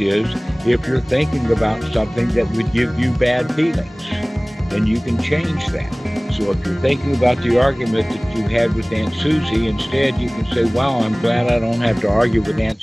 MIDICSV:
0, 0, Header, 1, 6, 480
1, 0, Start_track
1, 0, Tempo, 483871
1, 1790, Time_signature, 4, 2, 24, 8
1, 12619, End_track
2, 0, Start_track
2, 0, Title_t, "String section"
2, 0, Program_c, 0, 48
2, 0, Note_on_c, 0, 51, 82
2, 0, Note_on_c, 0, 54, 73
2, 0, Note_on_c, 0, 66, 91
2, 3668, Note_off_c, 0, 51, 0
2, 3671, Note_off_c, 0, 54, 0
2, 3671, Note_off_c, 0, 66, 0
2, 3710, Note_on_c, 0, 51, 83
2, 3711, Note_on_c, 0, 56, 74
2, 3711, Note_on_c, 0, 65, 93
2, 11350, Note_off_c, 0, 56, 0
2, 11390, Note_on_c, 0, 54, 74
2, 12619, Note_off_c, 0, 51, 0
2, 12619, Note_off_c, 0, 54, 0
2, 12619, Note_off_c, 0, 65, 0
2, 12619, End_track
3, 0, Start_track
3, 0, Title_t, "Clean electric guitar"
3, 0, Program_c, 1, 27
3, 233, Note_on_c, 1, 54, 76
3, 702, Note_off_c, 1, 54, 0
3, 826, Note_on_c, 1, 51, 82
3, 949, Note_off_c, 1, 51, 0
3, 1437, Note_on_c, 1, 51, 74
3, 1538, Note_off_c, 1, 51, 0
3, 1551, Note_on_c, 1, 51, 94
3, 1672, Note_off_c, 1, 51, 0
3, 1678, Note_on_c, 1, 58, 78
3, 1768, Note_off_c, 1, 58, 0
3, 1793, Note_on_c, 1, 51, 80
3, 1853, Note_off_c, 1, 51, 0
3, 2161, Note_on_c, 1, 54, 73
3, 2626, Note_off_c, 1, 54, 0
3, 2753, Note_on_c, 1, 51, 81
3, 2873, Note_off_c, 1, 51, 0
3, 3362, Note_on_c, 1, 51, 73
3, 3460, Note_off_c, 1, 51, 0
3, 3471, Note_on_c, 1, 51, 97
3, 3592, Note_off_c, 1, 51, 0
3, 3602, Note_on_c, 1, 58, 78
3, 3690, Note_off_c, 1, 58, 0
3, 3710, Note_on_c, 1, 53, 79
3, 3771, Note_off_c, 1, 53, 0
3, 4079, Note_on_c, 1, 56, 73
3, 4546, Note_off_c, 1, 56, 0
3, 4672, Note_on_c, 1, 53, 80
3, 4792, Note_off_c, 1, 53, 0
3, 5282, Note_on_c, 1, 53, 71
3, 5377, Note_off_c, 1, 53, 0
3, 5389, Note_on_c, 1, 53, 92
3, 5511, Note_off_c, 1, 53, 0
3, 5523, Note_on_c, 1, 60, 76
3, 5611, Note_off_c, 1, 60, 0
3, 5633, Note_on_c, 1, 53, 81
3, 5693, Note_off_c, 1, 53, 0
3, 6001, Note_on_c, 1, 56, 74
3, 6466, Note_off_c, 1, 56, 0
3, 6595, Note_on_c, 1, 53, 83
3, 6714, Note_off_c, 1, 53, 0
3, 7202, Note_on_c, 1, 53, 71
3, 7300, Note_off_c, 1, 53, 0
3, 7318, Note_on_c, 1, 53, 95
3, 7435, Note_off_c, 1, 53, 0
3, 7446, Note_on_c, 1, 60, 78
3, 7532, Note_off_c, 1, 60, 0
3, 7556, Note_on_c, 1, 53, 81
3, 7615, Note_off_c, 1, 53, 0
3, 7921, Note_on_c, 1, 56, 77
3, 8386, Note_off_c, 1, 56, 0
3, 8517, Note_on_c, 1, 53, 81
3, 8635, Note_off_c, 1, 53, 0
3, 9120, Note_on_c, 1, 53, 71
3, 9219, Note_off_c, 1, 53, 0
3, 9233, Note_on_c, 1, 53, 97
3, 9353, Note_off_c, 1, 53, 0
3, 9361, Note_on_c, 1, 60, 78
3, 9449, Note_off_c, 1, 60, 0
3, 9473, Note_on_c, 1, 53, 82
3, 9533, Note_off_c, 1, 53, 0
3, 9841, Note_on_c, 1, 56, 79
3, 10306, Note_off_c, 1, 56, 0
3, 10429, Note_on_c, 1, 53, 84
3, 10551, Note_off_c, 1, 53, 0
3, 11041, Note_on_c, 1, 53, 70
3, 11137, Note_off_c, 1, 53, 0
3, 11148, Note_on_c, 1, 53, 97
3, 11271, Note_off_c, 1, 53, 0
3, 11275, Note_on_c, 1, 60, 76
3, 11367, Note_off_c, 1, 60, 0
3, 11391, Note_on_c, 1, 51, 79
3, 11452, Note_off_c, 1, 51, 0
3, 11760, Note_on_c, 1, 54, 76
3, 12226, Note_off_c, 1, 54, 0
3, 12354, Note_on_c, 1, 51, 84
3, 12473, Note_off_c, 1, 51, 0
3, 12619, End_track
4, 0, Start_track
4, 0, Title_t, "Picked electric bass"
4, 0, Program_c, 2, 34
4, 234, Note_on_c, 2, 34, 85
4, 307, Note_off_c, 2, 34, 0
4, 477, Note_on_c, 2, 39, 102
4, 548, Note_off_c, 2, 39, 0
4, 723, Note_on_c, 2, 39, 83
4, 825, Note_off_c, 2, 39, 0
4, 955, Note_on_c, 2, 39, 85
4, 1102, Note_off_c, 2, 39, 0
4, 1196, Note_on_c, 2, 39, 90
4, 1483, Note_off_c, 2, 39, 0
4, 1551, Note_on_c, 2, 34, 93
4, 1708, Note_off_c, 2, 34, 0
4, 1791, Note_on_c, 2, 39, 90
4, 1871, Note_off_c, 2, 39, 0
4, 2156, Note_on_c, 2, 34, 81
4, 2228, Note_off_c, 2, 34, 0
4, 2398, Note_on_c, 2, 39, 100
4, 2468, Note_off_c, 2, 39, 0
4, 2645, Note_on_c, 2, 39, 77
4, 2787, Note_off_c, 2, 39, 0
4, 2880, Note_on_c, 2, 39, 88
4, 2983, Note_off_c, 2, 39, 0
4, 2989, Note_on_c, 2, 42, 93
4, 3070, Note_off_c, 2, 42, 0
4, 3712, Note_on_c, 2, 41, 91
4, 3792, Note_off_c, 2, 41, 0
4, 4077, Note_on_c, 2, 29, 82
4, 4148, Note_off_c, 2, 29, 0
4, 4323, Note_on_c, 2, 41, 101
4, 4391, Note_off_c, 2, 41, 0
4, 4556, Note_on_c, 2, 41, 82
4, 4662, Note_off_c, 2, 41, 0
4, 4795, Note_on_c, 2, 41, 90
4, 4942, Note_off_c, 2, 41, 0
4, 5035, Note_on_c, 2, 41, 88
4, 5322, Note_off_c, 2, 41, 0
4, 5389, Note_on_c, 2, 29, 97
4, 5547, Note_off_c, 2, 29, 0
4, 5627, Note_on_c, 2, 41, 89
4, 5709, Note_off_c, 2, 41, 0
4, 5993, Note_on_c, 2, 29, 84
4, 6066, Note_off_c, 2, 29, 0
4, 6243, Note_on_c, 2, 41, 105
4, 6311, Note_off_c, 2, 41, 0
4, 6483, Note_on_c, 2, 41, 81
4, 6626, Note_off_c, 2, 41, 0
4, 6715, Note_on_c, 2, 41, 87
4, 6862, Note_off_c, 2, 41, 0
4, 6954, Note_on_c, 2, 41, 89
4, 7242, Note_off_c, 2, 41, 0
4, 7306, Note_on_c, 2, 29, 101
4, 7465, Note_off_c, 2, 29, 0
4, 7552, Note_on_c, 2, 41, 93
4, 7631, Note_off_c, 2, 41, 0
4, 7916, Note_on_c, 2, 29, 82
4, 7988, Note_off_c, 2, 29, 0
4, 8163, Note_on_c, 2, 41, 104
4, 8231, Note_off_c, 2, 41, 0
4, 8397, Note_on_c, 2, 41, 83
4, 8498, Note_off_c, 2, 41, 0
4, 8644, Note_on_c, 2, 41, 88
4, 8786, Note_off_c, 2, 41, 0
4, 8874, Note_on_c, 2, 41, 91
4, 9162, Note_off_c, 2, 41, 0
4, 9229, Note_on_c, 2, 29, 98
4, 9387, Note_off_c, 2, 29, 0
4, 9479, Note_on_c, 2, 41, 91
4, 9555, Note_off_c, 2, 41, 0
4, 9837, Note_on_c, 2, 29, 87
4, 9908, Note_off_c, 2, 29, 0
4, 10083, Note_on_c, 2, 41, 103
4, 10151, Note_off_c, 2, 41, 0
4, 10326, Note_on_c, 2, 41, 83
4, 10423, Note_off_c, 2, 41, 0
4, 10429, Note_on_c, 2, 29, 87
4, 10722, Note_off_c, 2, 29, 0
4, 11276, Note_on_c, 2, 46, 82
4, 11347, Note_off_c, 2, 46, 0
4, 11401, Note_on_c, 2, 39, 93
4, 11476, Note_off_c, 2, 39, 0
4, 11758, Note_on_c, 2, 34, 85
4, 11828, Note_off_c, 2, 34, 0
4, 11994, Note_on_c, 2, 39, 99
4, 12066, Note_off_c, 2, 39, 0
4, 12231, Note_on_c, 2, 39, 83
4, 12346, Note_off_c, 2, 39, 0
4, 12481, Note_on_c, 2, 39, 91
4, 12619, Note_off_c, 2, 39, 0
4, 12619, End_track
5, 0, Start_track
5, 0, Title_t, "Muted picked electric bass strokes"
5, 831, Note_on_c, 9, 29, 41
5, 930, Note_off_c, 9, 29, 0
5, 12352, Note_on_c, 9, 29, 42
5, 12451, Note_off_c, 9, 29, 0
5, 12619, End_track
6, 0, Start_track
6, 0, Title_t, "Drums"
6, 107, Note_on_c, 9, 42, 67
6, 111, Note_on_c, 9, 63, 53
6, 206, Note_off_c, 9, 42, 0
6, 211, Note_off_c, 9, 63, 0
6, 242, Note_on_c, 9, 38, 37
6, 341, Note_off_c, 9, 38, 0
6, 347, Note_on_c, 9, 38, 117
6, 351, Note_on_c, 9, 42, 85
6, 446, Note_off_c, 9, 38, 0
6, 450, Note_off_c, 9, 42, 0
6, 470, Note_on_c, 9, 64, 80
6, 476, Note_on_c, 9, 36, 89
6, 569, Note_off_c, 9, 64, 0
6, 575, Note_off_c, 9, 36, 0
6, 592, Note_on_c, 9, 42, 71
6, 691, Note_off_c, 9, 42, 0
6, 721, Note_on_c, 9, 63, 66
6, 722, Note_on_c, 9, 36, 87
6, 820, Note_off_c, 9, 63, 0
6, 821, Note_off_c, 9, 36, 0
6, 829, Note_on_c, 9, 42, 93
6, 929, Note_off_c, 9, 42, 0
6, 955, Note_on_c, 9, 36, 101
6, 1054, Note_off_c, 9, 36, 0
6, 1077, Note_on_c, 9, 42, 63
6, 1176, Note_off_c, 9, 42, 0
6, 1202, Note_on_c, 9, 42, 44
6, 1301, Note_off_c, 9, 42, 0
6, 1316, Note_on_c, 9, 38, 113
6, 1318, Note_on_c, 9, 42, 77
6, 1415, Note_off_c, 9, 38, 0
6, 1417, Note_off_c, 9, 42, 0
6, 1550, Note_on_c, 9, 36, 101
6, 1558, Note_on_c, 9, 42, 83
6, 1649, Note_off_c, 9, 36, 0
6, 1657, Note_off_c, 9, 42, 0
6, 1798, Note_on_c, 9, 42, 68
6, 1897, Note_off_c, 9, 42, 0
6, 1920, Note_on_c, 9, 42, 72
6, 1927, Note_on_c, 9, 36, 102
6, 2019, Note_off_c, 9, 42, 0
6, 2026, Note_off_c, 9, 36, 0
6, 2027, Note_on_c, 9, 63, 64
6, 2034, Note_on_c, 9, 64, 84
6, 2126, Note_off_c, 9, 63, 0
6, 2133, Note_off_c, 9, 64, 0
6, 2158, Note_on_c, 9, 63, 55
6, 2162, Note_on_c, 9, 42, 56
6, 2257, Note_off_c, 9, 63, 0
6, 2262, Note_off_c, 9, 42, 0
6, 2276, Note_on_c, 9, 36, 110
6, 2281, Note_on_c, 9, 42, 77
6, 2375, Note_off_c, 9, 36, 0
6, 2380, Note_off_c, 9, 42, 0
6, 2395, Note_on_c, 9, 64, 80
6, 2495, Note_off_c, 9, 64, 0
6, 2521, Note_on_c, 9, 42, 60
6, 2620, Note_off_c, 9, 42, 0
6, 2636, Note_on_c, 9, 63, 67
6, 2643, Note_on_c, 9, 36, 96
6, 2735, Note_off_c, 9, 63, 0
6, 2743, Note_off_c, 9, 36, 0
6, 2751, Note_on_c, 9, 42, 79
6, 2850, Note_off_c, 9, 42, 0
6, 2993, Note_on_c, 9, 63, 84
6, 2998, Note_on_c, 9, 42, 71
6, 3092, Note_off_c, 9, 63, 0
6, 3098, Note_off_c, 9, 42, 0
6, 3128, Note_on_c, 9, 36, 87
6, 3227, Note_off_c, 9, 36, 0
6, 3232, Note_on_c, 9, 42, 55
6, 3331, Note_off_c, 9, 42, 0
6, 3348, Note_on_c, 9, 64, 80
6, 3363, Note_on_c, 9, 42, 37
6, 3447, Note_off_c, 9, 64, 0
6, 3463, Note_off_c, 9, 42, 0
6, 3464, Note_on_c, 9, 42, 87
6, 3466, Note_on_c, 9, 38, 113
6, 3563, Note_off_c, 9, 42, 0
6, 3565, Note_off_c, 9, 38, 0
6, 3704, Note_on_c, 9, 42, 84
6, 3710, Note_on_c, 9, 36, 103
6, 3804, Note_off_c, 9, 42, 0
6, 3809, Note_off_c, 9, 36, 0
6, 3946, Note_on_c, 9, 63, 62
6, 3957, Note_on_c, 9, 42, 66
6, 4045, Note_off_c, 9, 63, 0
6, 4056, Note_off_c, 9, 42, 0
6, 4080, Note_on_c, 9, 38, 40
6, 4179, Note_off_c, 9, 38, 0
6, 4191, Note_on_c, 9, 42, 87
6, 4197, Note_on_c, 9, 38, 124
6, 4290, Note_off_c, 9, 42, 0
6, 4296, Note_off_c, 9, 38, 0
6, 4320, Note_on_c, 9, 64, 87
6, 4324, Note_on_c, 9, 36, 88
6, 4419, Note_off_c, 9, 64, 0
6, 4423, Note_off_c, 9, 36, 0
6, 4431, Note_on_c, 9, 42, 63
6, 4530, Note_off_c, 9, 42, 0
6, 4553, Note_on_c, 9, 63, 65
6, 4557, Note_on_c, 9, 36, 85
6, 4652, Note_off_c, 9, 63, 0
6, 4656, Note_off_c, 9, 36, 0
6, 4666, Note_on_c, 9, 42, 91
6, 4765, Note_off_c, 9, 42, 0
6, 4795, Note_on_c, 9, 36, 86
6, 4894, Note_off_c, 9, 36, 0
6, 4913, Note_on_c, 9, 42, 65
6, 5012, Note_off_c, 9, 42, 0
6, 5037, Note_on_c, 9, 42, 42
6, 5136, Note_off_c, 9, 42, 0
6, 5149, Note_on_c, 9, 38, 118
6, 5152, Note_on_c, 9, 42, 91
6, 5248, Note_off_c, 9, 38, 0
6, 5251, Note_off_c, 9, 42, 0
6, 5393, Note_on_c, 9, 38, 46
6, 5399, Note_on_c, 9, 42, 70
6, 5492, Note_off_c, 9, 38, 0
6, 5498, Note_off_c, 9, 42, 0
6, 5626, Note_on_c, 9, 36, 110
6, 5629, Note_on_c, 9, 42, 79
6, 5725, Note_off_c, 9, 36, 0
6, 5728, Note_off_c, 9, 42, 0
6, 5754, Note_on_c, 9, 36, 88
6, 5853, Note_off_c, 9, 36, 0
6, 5859, Note_on_c, 9, 64, 85
6, 5863, Note_on_c, 9, 63, 56
6, 5868, Note_on_c, 9, 38, 43
6, 5875, Note_on_c, 9, 42, 61
6, 5958, Note_off_c, 9, 64, 0
6, 5962, Note_off_c, 9, 63, 0
6, 5967, Note_off_c, 9, 38, 0
6, 5974, Note_off_c, 9, 42, 0
6, 5992, Note_on_c, 9, 63, 59
6, 5997, Note_on_c, 9, 38, 39
6, 6091, Note_off_c, 9, 63, 0
6, 6097, Note_off_c, 9, 38, 0
6, 6109, Note_on_c, 9, 42, 85
6, 6114, Note_on_c, 9, 38, 112
6, 6208, Note_off_c, 9, 42, 0
6, 6213, Note_off_c, 9, 38, 0
6, 6235, Note_on_c, 9, 64, 84
6, 6244, Note_on_c, 9, 36, 93
6, 6334, Note_off_c, 9, 64, 0
6, 6343, Note_off_c, 9, 36, 0
6, 6353, Note_on_c, 9, 42, 69
6, 6357, Note_on_c, 9, 38, 47
6, 6452, Note_off_c, 9, 42, 0
6, 6456, Note_off_c, 9, 38, 0
6, 6476, Note_on_c, 9, 63, 60
6, 6482, Note_on_c, 9, 36, 96
6, 6575, Note_off_c, 9, 63, 0
6, 6581, Note_off_c, 9, 36, 0
6, 6593, Note_on_c, 9, 42, 80
6, 6692, Note_off_c, 9, 42, 0
6, 6833, Note_on_c, 9, 42, 73
6, 6833, Note_on_c, 9, 63, 100
6, 6840, Note_on_c, 9, 38, 96
6, 6932, Note_off_c, 9, 63, 0
6, 6933, Note_off_c, 9, 42, 0
6, 6939, Note_off_c, 9, 38, 0
6, 7073, Note_on_c, 9, 38, 37
6, 7079, Note_on_c, 9, 42, 60
6, 7173, Note_off_c, 9, 38, 0
6, 7178, Note_off_c, 9, 42, 0
6, 7201, Note_on_c, 9, 38, 94
6, 7201, Note_on_c, 9, 64, 85
6, 7204, Note_on_c, 9, 42, 76
6, 7300, Note_off_c, 9, 38, 0
6, 7300, Note_off_c, 9, 64, 0
6, 7304, Note_off_c, 9, 42, 0
6, 7437, Note_on_c, 9, 38, 41
6, 7439, Note_on_c, 9, 42, 62
6, 7536, Note_off_c, 9, 38, 0
6, 7538, Note_off_c, 9, 42, 0
6, 7551, Note_on_c, 9, 36, 107
6, 7555, Note_on_c, 9, 42, 83
6, 7650, Note_off_c, 9, 36, 0
6, 7654, Note_off_c, 9, 42, 0
6, 7793, Note_on_c, 9, 63, 61
6, 7797, Note_on_c, 9, 42, 70
6, 7892, Note_off_c, 9, 63, 0
6, 7896, Note_off_c, 9, 42, 0
6, 7931, Note_on_c, 9, 38, 37
6, 8030, Note_off_c, 9, 38, 0
6, 8036, Note_on_c, 9, 38, 125
6, 8036, Note_on_c, 9, 42, 88
6, 8135, Note_off_c, 9, 38, 0
6, 8135, Note_off_c, 9, 42, 0
6, 8156, Note_on_c, 9, 64, 74
6, 8162, Note_on_c, 9, 36, 87
6, 8256, Note_off_c, 9, 64, 0
6, 8261, Note_off_c, 9, 36, 0
6, 8288, Note_on_c, 9, 42, 73
6, 8387, Note_off_c, 9, 42, 0
6, 8391, Note_on_c, 9, 63, 74
6, 8397, Note_on_c, 9, 36, 97
6, 8490, Note_off_c, 9, 63, 0
6, 8497, Note_off_c, 9, 36, 0
6, 8514, Note_on_c, 9, 42, 97
6, 8613, Note_off_c, 9, 42, 0
6, 8645, Note_on_c, 9, 36, 96
6, 8744, Note_off_c, 9, 36, 0
6, 8753, Note_on_c, 9, 42, 69
6, 8852, Note_off_c, 9, 42, 0
6, 8879, Note_on_c, 9, 42, 43
6, 8978, Note_off_c, 9, 42, 0
6, 8993, Note_on_c, 9, 42, 75
6, 8998, Note_on_c, 9, 38, 118
6, 9092, Note_off_c, 9, 42, 0
6, 9097, Note_off_c, 9, 38, 0
6, 9227, Note_on_c, 9, 38, 49
6, 9230, Note_on_c, 9, 42, 64
6, 9326, Note_off_c, 9, 38, 0
6, 9330, Note_off_c, 9, 42, 0
6, 9464, Note_on_c, 9, 42, 80
6, 9478, Note_on_c, 9, 36, 112
6, 9563, Note_off_c, 9, 42, 0
6, 9577, Note_off_c, 9, 36, 0
6, 9609, Note_on_c, 9, 36, 87
6, 9707, Note_on_c, 9, 63, 57
6, 9708, Note_off_c, 9, 36, 0
6, 9708, Note_on_c, 9, 64, 78
6, 9713, Note_on_c, 9, 38, 42
6, 9720, Note_on_c, 9, 42, 63
6, 9806, Note_off_c, 9, 63, 0
6, 9808, Note_off_c, 9, 64, 0
6, 9813, Note_off_c, 9, 38, 0
6, 9820, Note_off_c, 9, 42, 0
6, 9839, Note_on_c, 9, 38, 43
6, 9839, Note_on_c, 9, 63, 64
6, 9939, Note_off_c, 9, 38, 0
6, 9939, Note_off_c, 9, 63, 0
6, 9952, Note_on_c, 9, 42, 93
6, 9954, Note_on_c, 9, 38, 127
6, 10051, Note_off_c, 9, 42, 0
6, 10053, Note_off_c, 9, 38, 0
6, 10077, Note_on_c, 9, 64, 73
6, 10082, Note_on_c, 9, 36, 102
6, 10176, Note_off_c, 9, 64, 0
6, 10181, Note_off_c, 9, 36, 0
6, 10187, Note_on_c, 9, 38, 54
6, 10194, Note_on_c, 9, 42, 64
6, 10286, Note_off_c, 9, 38, 0
6, 10293, Note_off_c, 9, 42, 0
6, 10319, Note_on_c, 9, 63, 67
6, 10325, Note_on_c, 9, 36, 85
6, 10418, Note_off_c, 9, 63, 0
6, 10424, Note_off_c, 9, 36, 0
6, 10433, Note_on_c, 9, 42, 73
6, 10434, Note_on_c, 9, 38, 105
6, 10532, Note_off_c, 9, 42, 0
6, 10533, Note_off_c, 9, 38, 0
6, 10559, Note_on_c, 9, 38, 107
6, 10565, Note_on_c, 9, 42, 77
6, 10658, Note_off_c, 9, 38, 0
6, 10664, Note_off_c, 9, 42, 0
6, 10666, Note_on_c, 9, 38, 47
6, 10672, Note_on_c, 9, 42, 66
6, 10673, Note_on_c, 9, 63, 91
6, 10766, Note_off_c, 9, 38, 0
6, 10771, Note_off_c, 9, 42, 0
6, 10772, Note_off_c, 9, 63, 0
6, 10799, Note_on_c, 9, 42, 46
6, 10898, Note_off_c, 9, 42, 0
6, 10911, Note_on_c, 9, 38, 120
6, 10913, Note_on_c, 9, 42, 84
6, 11010, Note_off_c, 9, 38, 0
6, 11012, Note_off_c, 9, 42, 0
6, 11037, Note_on_c, 9, 64, 78
6, 11041, Note_on_c, 9, 38, 57
6, 11136, Note_off_c, 9, 64, 0
6, 11140, Note_off_c, 9, 38, 0
6, 11154, Note_on_c, 9, 42, 67
6, 11253, Note_off_c, 9, 42, 0
6, 11393, Note_on_c, 9, 42, 92
6, 11400, Note_on_c, 9, 36, 103
6, 11492, Note_off_c, 9, 42, 0
6, 11499, Note_off_c, 9, 36, 0
6, 11631, Note_on_c, 9, 63, 54
6, 11632, Note_on_c, 9, 42, 66
6, 11730, Note_off_c, 9, 63, 0
6, 11731, Note_off_c, 9, 42, 0
6, 11759, Note_on_c, 9, 38, 41
6, 11858, Note_off_c, 9, 38, 0
6, 11873, Note_on_c, 9, 42, 95
6, 11874, Note_on_c, 9, 38, 120
6, 11972, Note_off_c, 9, 42, 0
6, 11973, Note_off_c, 9, 38, 0
6, 11993, Note_on_c, 9, 36, 94
6, 11995, Note_on_c, 9, 64, 76
6, 12092, Note_off_c, 9, 36, 0
6, 12094, Note_off_c, 9, 64, 0
6, 12112, Note_on_c, 9, 42, 68
6, 12211, Note_off_c, 9, 42, 0
6, 12230, Note_on_c, 9, 36, 88
6, 12243, Note_on_c, 9, 63, 67
6, 12329, Note_off_c, 9, 36, 0
6, 12343, Note_off_c, 9, 63, 0
6, 12348, Note_on_c, 9, 42, 81
6, 12447, Note_off_c, 9, 42, 0
6, 12481, Note_on_c, 9, 36, 93
6, 12580, Note_off_c, 9, 36, 0
6, 12619, End_track
0, 0, End_of_file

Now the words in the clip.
is if you're thinking about something that would give you bad feelings, then you can change that. So if you're thinking about the argument that you had with Aunt Susie, instead you can say, Wow, I'm glad I don't have to argue with Aunt